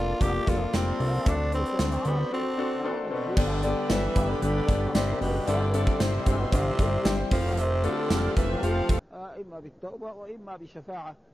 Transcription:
Already playing: analog synth bass F1, grand piano A#3 D4 F4 A4, tenor saxophone F4, analog synth pad F4 A#4 D5 A5
0.21 analog synth bass F1, grand piano A#3 D4 F4 A#4, tenor saxophone G4, kick, closed hi-hat
0.47 analog synth bass F1, grand piano A#3 D4 F4 A4, tenor saxophone F4, kick, closed hi-hat
0.73 analog synth bass F1, grand piano A#3 D4 F4 G4, tenor saxophone C4, snare, closed hi-hat
1.00 analog synth bass C2, grand piano A#3 D4 F4 A4, open hi-hat
1.26 analog synth bass D2, grand piano C4 D4 F#4 A4, tenor saxophone D4, analog synth pad F#4 C5 D5, kick, closed hi-hat
1.52 grand piano C4 D4 F#4 B4, tenor saxophone C4, closed hi-hat
1.66 closed hi-hat
1.79 analog synth bass D2, grand piano C4 D4 F#4 C5, snare, closed hi-hat
1.92 closed hi-hat
2.05 analog synth bass D2, tenor saxophone B3, grand piano C4 D4 F#4 A4, closed hi-hat
2.31 grand piano C4 D4 F#4 A4, tenor saxophone C4
2.58 grand piano C4 D4 F#4 A4
2.84 grand piano C4 D4 F#4 A4
3.10 tenor saxophone B2, grand piano C4 D4 F#4 A4, violin section B4
3.37 analog synth bass G1, tenor saxophone D3, grand piano G3 B3 D4 G4, analog synth pad G4 B4 D5 B5, violin section D5, kick, crash
3.63 tenor saxophone D3, grand piano G3 B3 D4 G4, violin section D5, closed hi-hat
3.89 analog synth bass G1, tenor saxophone E3, grand piano G3 B3 D4 A4, violin section E5, snare, closed hi-hat, tambourine
4.15 analog synth bass G1, grand piano G3 B3 D4 G4, kick, closed hi-hat
4.29 tenor saxophone D3, violin section D5
4.42 analog synth bass G1, tenor saxophone D3, grand piano G3 B3 D4 G4, violin section D5, closed hi-hat
4.68 analog synth bass G1, grand piano G3 B3 D4 G4, kick, closed hi-hat
4.95 analog synth bass G1, tenor saxophone C3, grand piano G3 B3 D4 G4, violin section C5, snare, closed hi-hat, tambourine
5.21 analog synth bass F#1, tenor saxophone B2, grand piano G3 B3 D4 G4, violin section B4, open hi-hat
5.47 analog synth bass G1, tenor saxophone D3, grand piano G3 C4 E4 G4, analog synth pad C5 E5 C6, violin section D5, closed hi-hat
5.73 tenor saxophone D3, grand piano G3 C4 E4 A4, violin section D5, closed hi-hat
5.87 kick
6.00 analog synth bass G1, tenor saxophone C3, grand piano G3 C4 E4 G4, violin section C5, snare, closed hi-hat, tambourine
6.26 analog synth bass G1, grand piano G3 C4 E4 G4, kick, closed hi-hat
6.40 tenor saxophone B2, violin section B4
6.52 analog synth bass G1, tenor saxophone C3, grand piano G3 C4 E4 G4, violin section C5, kick, closed hi-hat
6.79 analog synth bass G1, grand piano G3 C4 E4 G4, kick, closed hi-hat
7.05 analog synth bass G1, grand piano G3 C4 E4 G4, snare, closed hi-hat, tambourine
7.31 analog synth bass F1, tenor saxophone F3, grand piano A3 C4 F4 G4, analog synth pad G4 F5 A5, violin section F5, kick, open hi-hat
7.57 tenor saxophone C3, violin section C5, closed hi-hat
7.83 tenor saxophone D3, grand piano A3 C4 F4 A4, violin section D5, closed hi-hat
8.10 analog synth bass F1, grand piano A3 C4 F4 G4, snare, closed hi-hat, tambourine
8.36 analog synth bass F1, tenor saxophone E3, grand piano A3 C4 F4 G4, violin section E5, kick, closed hi-hat
8.62 analog synth bass F1, tenor saxophone F3, grand piano A3 C4 F4 G4, violin section F5, closed hi-hat
8.88 analog synth bass F1, grand piano A3 C4 F4 A4, kick, closed hi-hat

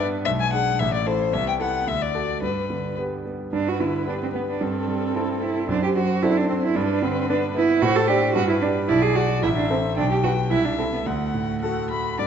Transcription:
Already playing: grand piano G2, cello B3
0.00 grand piano D4 B4
0.25 grand piano B1, cello G#3, violin E5
0.40 violin G#5
0.52 grand piano D4 G#4, violin F#5
0.79 grand piano A1, cello A3, violin E5
0.94 violin D5
1.06 grand piano E4 A4, violin C5
1.32 grand piano C2, cello B3, violin E5
1.48 violin G5
1.59 grand piano E4 A4, violin F#5
1.87 grand piano D2, cello A3, violin E5
2.02 violin D5
2.15 grand piano F#4 A4
2.42 grand piano G2, cello G3, violin B4
2.70 grand piano D3
2.98 grand piano B3 G4 B4
3.26 grand piano B3
3.53 grand piano G2, cello D4, violin B4
3.69 cello F#4
3.80 grand piano D3, cello E4
4.08 grand piano B3 G4 B4, cello D4
4.23 cello C4
4.34 grand piano B3, cello B3
4.50 cello D4
4.61 grand piano G2, cello C4, violin A4
4.88 grand piano G3
5.14 grand piano C4 E4 A4
5.42 grand piano C4, cello E4
5.69 grand piano F#2, cello D4, violin C5
5.83 cello G4
5.96 grand piano F#3, cello F#4
6.23 grand piano C4 D4 A4, cello E4
6.37 cello D4
6.49 cello C4, grand piano C4
6.63 cello E4
6.75 grand piano G2, cello D4, violin B4
7.02 grand piano D3, cello C4
7.29 grand piano B3 D4 D5, cello D4
7.55 grand piano B3, cello E4
7.82 grand piano A2, cello F#4, violin C5
7.96 cello A4
8.07 grand piano D4 D5, cello G4
8.35 grand piano G2, cello F#4, violin B4
8.49 cello E4
8.61 cello D4, grand piano G4 D5
8.88 grand piano B1, cello E4, violin D5
9.03 cello G#4
9.16 cello F#4, grand piano G#4 D5
9.43 grand piano A1, cello E4, violin E5
9.57 cello D4
9.70 cello C4, grand piano A4 C5
9.96 grand piano B1, cello D4, violin G5
10.11 cello G4
10.23 cello F#4, grand piano G4 B4
10.50 grand piano C2, cello E4, violin E5
10.65 cello D4
10.78 cello C4, grand piano E4 A4
10.93 cello B3
11.05 grand piano D2, cello A3, violin F#5
11.34 grand piano A2
11.62 grand piano A3 F#4 A4, violin F#5
11.90 grand piano A3, violin B5
12.19 grand piano G2, violin D5

